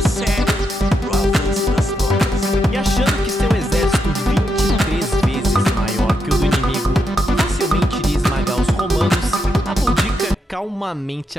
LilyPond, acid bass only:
\new Staff \with { instrumentName = "Acid bass" } { \clef bass \time 4/4 \tempo 4 = 139 r16 g16 g16 b16 g16 g'16 r16 g16 g16 b16 g16 g'16 r16 g16 g16 b16 | g16 g'16 r16 g16 g16 b16 g16 g'16 r16 g16 g16 b16 g16 g'16 r16 g16 | r16 b16 g16 g'16 r16 g16 g16 b16 g16 g'8 g16 aes16 aes16 aes16 g'16 | g16 b16 g16 r16 g'16 g16 g16 b16 g16 r16 g'16 g16 r16 b16 g16 r16 |
g'16 g16 g16 b16 g16 r16 g'16 g16 g16 b16 g16 r16 g'16 g16 g16 b16 | g16 r16 g'16 g16 g16 b16 g16 r16 g'16 g16 g16 b16 g16 r16 g'16 g16 | }